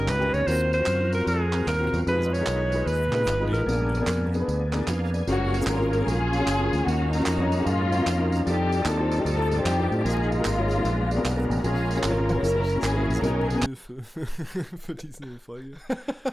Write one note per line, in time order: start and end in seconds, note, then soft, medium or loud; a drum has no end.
0.00 0.28 G2 medium
0.00 0.45 G3 medium
0.00 0.45 C#4 medium
0.00 0.45 D#4 medium
0.00 0.10 A#4 medium
0.00 0.45 A#4 medium
0.07 0.29 C#2 medium
0.07 0.35 B4 medium
0.07 clap medium
0.07 tambourine medium
0.18 0.41 C#4 medium
0.18 0.41 D#4 medium
0.18 0.41 G4 medium
0.18 0.41 A#4 medium
0.33 0.45 D2 medium
0.33 0.48 C#5 loud
0.33 tambourine soft
0.46 0.81 D#2 medium
0.46 1.09 D#3 medium
0.46 0.74 C4 medium
0.46 2.04 C4 medium
0.46 0.74 F4 medium
0.46 2.04 F4 medium
0.46 2.04 F#4 medium
0.46 0.75 F#4 medium
0.46 2.04 A#4 medium
0.46 0.75 A#4 medium
0.46 0.73 C5 loud
0.46 tambourine medium
0.73 1.11 C5 loud
0.73 tambourine medium
0.79 1.02 C4 medium
0.79 1.02 F4 medium
0.79 1.03 F#4 medium
0.79 1.03 C5 medium
0.86 1.21 F#2 medium
0.86 clap loud
0.86 tambourine loud
1.11 1.39 C4 medium
1.11 1.39 F4 medium
1.11 1.39 F#4 medium
1.11 1.39 A#4 medium
1.11 1.27 A#4 medium
1.11 tambourine medium
1.26 1.61 F2 medium
1.26 1.65 G#4 medium
1.26 tambourine medium
1.52 1.69 C4 medium
1.52 1.70 F4 medium
1.52 1.70 F#4 medium
1.52 1.70 A#4 medium
1.52 clap medium
1.52 tambourine medium
1.66 1.89 D#2 medium
1.66 1.99 A#4 loud
1.66 clap medium
1.66 tambourine medium
1.79 2.01 C4 medium
1.79 2.01 F4 medium
1.79 2.02 F#4 medium
1.79 2.02 A#4 medium
1.93 2.05 E2 medium
1.93 tambourine soft
2.06 2.41 F2 medium
2.06 3.64 G#3 medium
2.06 3.64 D#4 medium
2.06 2.35 D#4 medium
2.06 3.64 F4 medium
2.06 2.35 F4 medium
2.06 2.35 G#4 medium
2.06 3.65 B4 medium
2.06 2.35 B4 medium
2.06 2.34 B4 medium
2.06 tambourine medium
2.33 2.88 C#5 medium
2.33 tambourine medium
2.40 2.63 D#4 medium
2.40 2.63 F4 medium
2.40 2.64 G#4 medium
2.40 2.64 A#4 medium
2.46 2.81 B1 medium
2.46 clap loud
2.46 tambourine loud
2.72 3.00 D#4 medium
2.72 3.00 F4 medium
2.72 3.00 G#4 medium
2.72 3.00 B4 medium
2.72 tambourine medium
2.86 3.09 D#2 medium
2.86 3.52 B4 medium
2.86 tambourine medium
3.12 3.24 A#2 medium
3.12 3.30 D#4 medium
3.12 3.30 F4 medium
3.12 3.30 G#4 medium
3.12 3.30 B4 medium
3.12 clap medium
3.12 tambourine medium
3.26 3.49 G#1 medium
3.26 clap loud
3.26 tambourine medium
3.40 3.62 D#4 medium
3.40 3.62 F4 medium
3.40 3.62 G#4 medium
3.40 3.62 B4 medium
3.52 3.65 A1 medium
3.52 4.29 A#4 medium
3.52 tambourine medium
3.66 4.01 A#1 medium
3.66 4.30 A#2 medium
3.66 5.24 A#3 medium
3.66 5.24 B3 medium
3.66 3.95 B3 medium
3.66 5.24 D4 medium
3.66 3.95 D4 medium
3.66 5.24 G#4 medium
3.66 3.95 G#4 medium
3.66 3.95 A#4 medium
3.66 tambourine medium
3.94 tambourine medium
4.00 4.23 B3 medium
4.00 4.23 D4 medium
4.00 4.23 G#4 medium
4.00 4.24 A#4 medium
4.06 4.41 F2 medium
4.06 clap loud
4.06 tambourine loud
4.33 4.60 B3 medium
4.33 4.60 D4 medium
4.33 4.60 G#4 medium
4.33 4.38 A#4 medium
4.33 tambourine medium
4.39 4.63 B4 medium
4.48 4.82 D2 medium
4.48 tambourine medium
4.72 4.90 B3 medium
4.72 4.90 D4 medium
4.72 4.87 G#4 medium
4.72 4.88 A#4 medium
4.72 4.87 D5 medium
4.72 clap medium
4.72 tambourine medium
4.87 5.21 F2 medium
4.87 5.13 G#4 medium
4.87 5.12 B4 medium
4.87 5.12 F5 medium
4.87 clap medium
4.87 tambourine medium
5.13 5.52 B4 soft
5.13 5.51 D5 medium
5.13 5.27 G#5 medium
5.13 tambourine medium
5.27 5.61 F#1 loud
5.27 6.84 F#3 medium
5.27 6.84 A#3 medium
5.27 6.04 A#3 medium
5.27 5.55 C#4 medium
5.27 6.84 C#4 medium
5.27 5.66 C#4 medium
5.27 5.55 F4 medium
5.27 5.55 F#4 medium
5.27 5.66 F#4 loud
5.27 5.34 G4 medium
5.27 5.55 G#4 medium
5.27 5.55 A#4 medium
5.27 6.84 F5 medium
5.27 tambourine medium
5.32 6.85 G#4 medium
5.54 tambourine medium
5.60 5.73 C#4 medium
5.60 5.73 F4 medium
5.60 5.74 F#4 medium
5.60 5.74 G#4 medium
5.60 5.74 A#4 medium
5.66 6.01 G#1 loud
5.66 6.05 C#4 medium
5.66 6.05 F4 medium
5.66 6.05 A#4 loud
5.66 clap loud
5.66 tambourine loud
5.79 5.96 C#4 medium
5.79 5.96 F4 medium
5.79 5.96 F#4 medium
5.79 5.96 G#4 medium
5.79 5.97 A#4 medium
5.93 tambourine medium
5.99 6.32 C#4 medium
5.99 6.32 F4 medium
5.99 6.32 F#4 medium
5.99 6.32 G#4 medium
5.99 6.04 A4 medium
6.05 6.41 A#1 medium
6.05 6.82 C#4 medium
6.05 6.82 F4 medium
6.05 6.87 G#4 loud
6.05 6.35 A#4 medium
6.05 tambourine medium
6.33 tambourine medium
6.38 6.52 C#4 medium
6.38 6.53 F4 medium
6.38 6.53 F#4 medium
6.38 6.53 G#4 medium
6.38 6.53 C#5 medium
6.46 6.69 F#1 loud
6.46 clap loud
6.46 tambourine loud
6.58 6.81 C#4 medium
6.58 6.81 F4 medium
6.58 6.81 F#4 medium
6.58 6.81 G#4 medium
6.58 6.81 A#4 loud
6.73 6.85 D2 medium
6.73 tambourine medium
6.85 7.21 D#2 loud
6.85 8.42 D#3 medium
6.85 7.49 D#3 medium
6.85 7.11 A#3 medium
6.85 7.62 C#4 medium
6.85 8.42 C#4 medium
6.85 7.14 C#4 medium
6.85 8.43 D#4 medium
6.85 7.14 D#4 medium
6.85 7.14 F4 medium
6.85 7.11 F#4 loud
6.85 7.14 F#4 medium
6.85 6.93 G#4 medium
6.85 7.14 A#4 medium
6.85 8.43 F5 medium
6.85 tambourine medium
6.90 8.45 A#4 medium
7.12 7.63 A#3 medium
7.12 7.67 D#4 loud
7.12 7.88 F#4 medium
7.12 tambourine medium
7.19 7.33 C#4 medium
7.19 7.33 D#4 medium
7.19 7.33 F4 medium
7.19 7.33 F#4 medium
7.19 7.33 A#4 medium
7.26 7.61 F2 medium
7.26 clap loud
7.26 tambourine loud
7.39 7.56 C#4 medium
7.39 7.56 D#4 medium
7.39 7.56 F4 medium
7.39 7.56 F#4 medium
7.39 7.56 C#5 medium
7.52 tambourine medium
7.59 7.91 C#4 medium
7.59 7.91 D#4 medium
7.59 7.91 F4 medium
7.59 7.92 F#4 medium
7.59 7.92 G#4 medium
7.65 8.00 F#2 loud
7.65 8.41 A#3 medium
7.65 8.42 C#4 medium
7.65 8.32 F4 loud
7.65 tambourine medium
7.92 tambourine medium
7.98 8.12 C#4 medium
7.98 8.12 D#4 medium
7.98 8.12 F4 medium
7.98 8.12 F#4 medium
7.98 8.12 A#4 medium
8.06 8.40 F2 medium
8.06 clap loud
8.06 tambourine loud
8.18 8.40 C#4 medium
8.18 8.40 D#4 medium
8.18 8.40 F4 medium
8.18 8.40 F#4 medium
8.18 8.40 A#4 loud
8.32 tambourine medium
8.45 8.80 F2 medium
8.45 10.02 G3 medium
8.45 8.83 C4 medium
8.45 8.73 D4 medium
8.45 8.84 D#4 medium
8.45 8.73 D#4 medium
8.45 10.02 D#4 medium
8.45 8.73 F4 medium
8.45 10.02 F4 medium
8.45 8.73 G4 medium
8.45 8.83 G4 loud
8.45 8.74 A4 medium
8.45 10.02 A4 medium
8.45 10.02 D5 medium
8.45 tambourine medium
8.72 tambourine medium
8.78 8.92 D4 medium
8.78 8.92 D#4 medium
8.78 8.92 F4 medium
8.78 8.92 G4 medium
8.78 8.92 A4 medium
8.85 9.19 D#2 loud
8.85 9.23 C4 medium
8.85 9.23 D#4 medium
8.85 9.24 A4 loud
8.85 clap loud
8.85 tambourine loud
8.98 9.14 D4 medium
8.98 9.15 D#4 medium
8.98 9.15 F4 medium
8.98 9.15 G4 medium
8.98 9.15 C5 medium
9.12 tambourine medium
9.18 9.50 D4 medium
9.18 9.51 D#4 medium
9.18 9.51 F4 medium
9.18 9.51 G4 medium
9.18 9.51 C5 medium
9.24 9.59 D2 medium
9.24 9.64 C4 medium
9.24 9.63 D#4 medium
9.24 9.62 A4 loud
9.24 tambourine medium
9.52 tambourine medium
9.58 9.71 D4 medium
9.58 9.71 D#4 medium
9.58 9.71 F4 medium
9.58 9.72 G4 medium
9.58 9.72 C5 medium
9.64 9.87 F2 medium
9.64 10.02 C4 medium
9.64 10.02 D#4 medium
9.64 10.02 G4 loud
9.64 clap loud
9.64 tambourine loud
9.78 10.00 D4 medium
9.78 10.00 D#4 medium
9.78 10.00 F4 medium
9.78 10.00 G4 medium
9.78 10.00 C5 medium
9.91 10.03 A2 medium
9.91 tambourine medium
10.04 10.39 A#1 loud
10.04 10.67 A#2 medium
10.04 10.83 G#3 medium
10.04 10.32 A#3 medium
10.04 10.83 A#3 medium
10.04 10.80 D#4 medium
10.04 10.32 D#4 medium
10.04 10.83 D#4 medium
10.04 10.29 F4 medium
10.04 10.83 F4 medium
10.04 10.32 F4 medium
10.04 10.31 G#4 loud
10.04 10.32 G#4 medium
10.04 10.83 A#4 medium
10.04 10.33 A#4 medium
10.04 tambourine medium
10.30 11.46 G#3 medium
10.30 11.50 F4 loud
10.30 tambourine medium
10.39 10.51 A#3 medium
10.39 10.51 D#4 medium
10.39 10.51 F4 medium
10.39 10.52 G#4 medium
10.39 10.52 A#4 medium
10.45 10.79 G#1 loud
10.45 clap loud
10.45 tambourine loud
10.58 10.74 A#3 medium
10.58 10.74 D#4 medium
10.58 10.74 F4 medium
10.58 10.74 G#4 medium
10.58 10.74 C#5 medium
10.71 tambourine medium
10.78 10.85 A#3 medium
10.78 10.85 D#4 medium
10.78 10.85 F4 medium
10.78 10.85 G#4 medium
10.78 10.85 A#4 medium
10.84 11.18 A#1 medium
10.84 11.46 A#2 medium
10.84 11.63 F#3 medium
10.84 11.63 G#3 medium
10.84 11.62 B3 medium
10.84 11.63 D4 medium
10.84 10.91 A4 medium
10.84 tambourine medium
10.89 11.64 A#4 medium
11.11 11.23 D5 medium
11.11 tambourine medium
11.17 11.30 B3 medium
11.17 11.30 D4 medium
11.17 11.30 F#4 medium
11.17 11.30 G#4 medium
11.17 11.30 A#4 loud
11.25 11.46 B1 medium
11.25 11.48 F#5 medium
11.25 clap loud
11.25 tambourine loud
11.36 11.58 B3 medium
11.36 11.58 D4 medium
11.36 11.58 F#4 medium
11.36 11.59 G#4 medium
11.36 11.59 A#4 loud
11.49 11.62 A1 loud
11.49 11.62 A#5 medium
11.49 tambourine medium
11.63 11.98 A#1 loud
11.63 12.25 A#2 medium
11.63 12.42 G#3 medium
11.63 11.91 A#3 medium
11.63 12.42 A#3 medium
11.63 12.03 C#4 medium
11.63 11.91 C#4 medium
11.63 12.42 C#4 medium
11.63 12.03 F4 medium
11.63 11.91 F4 medium
11.63 12.42 F4 medium
11.63 12.00 G#4 medium
11.63 11.91 G#4 medium
11.63 11.91 A#4 medium
11.63 12.42 A#4 medium
11.63 tambourine medium
11.91 tambourine medium
11.96 12.09 A#3 medium
11.96 12.09 C#4 medium
11.96 12.09 F4 medium
11.96 12.10 G#4 medium
11.96 12.10 C#5 medium
12.03 12.37 G#1 medium
12.03 12.41 C#4 medium
12.03 12.41 F4 medium
12.03 12.41 A#4 loud
12.03 clap loud
12.03 tambourine loud
12.16 12.32 A#3 medium
12.16 12.32 C#4 medium
12.16 12.33 F4 medium
12.16 12.33 G#4 medium
12.16 12.33 A#4 medium
12.29 tambourine medium
12.36 12.43 A#3 medium
12.36 12.43 C#4 medium
12.36 12.43 F4 medium
12.36 12.43 G#4 medium
12.36 12.43 C#5 medium
12.42 12.77 F#1 loud
12.42 13.21 F#3 medium
12.42 13.21 A#3 medium
12.42 12.82 C#4 medium
12.42 13.21 C#4 medium
12.42 12.83 E4 medium
12.42 13.21 E4 medium
12.42 12.79 A#4 loud
12.42 13.21 A#4 medium
12.42 tambourine medium
12.69 tambourine medium
12.76 12.89 A#3 medium
12.76 12.89 C#4 medium
12.76 12.89 E4 medium
12.76 12.89 F#4 medium
12.76 12.89 A#4 medium
12.82 13.05 G#1 medium
12.82 13.20 C#4 medium
12.82 13.20 E4 medium
12.82 13.23 G#4 loud
12.82 clap loud
12.82 tambourine loud
12.96 13.17 A#3 medium
12.96 13.17 C#4 medium
12.96 13.17 E4 medium
12.96 13.18 F#4 medium
12.96 13.17 G#4 medium
13.08 13.20 A#1 medium
13.08 tambourine medium
13.22 13.56 B1 loud
13.22 13.66 B2 medium
13.22 13.66 F#3 medium
13.22 13.49 B3 medium
13.22 13.66 B3 medium
13.22 13.47 C#4 medium
13.22 13.50 C#4 medium
13.22 13.66 C#4 medium
13.22 13.47 D#4 medium
13.22 13.50 D#4 medium
13.22 13.66 D#4 medium
13.22 13.50 F#4 medium
13.22 13.66 G#4 medium
13.22 13.50 G#4 medium
13.22 13.48 A#4 loud
13.22 tambourine medium
13.48 13.66 C#4 medium
13.48 13.66 D#4 medium
13.48 13.66 G#4 loud
13.48 tambourine medium
13.54 13.66 B3 medium
13.54 13.66 C#4 medium
13.54 13.66 D#4 medium
13.54 13.66 F#4 medium
13.54 13.66 A#4 medium
13.62 13.66 G#1 loud
13.62 clap loud
13.62 tambourine loud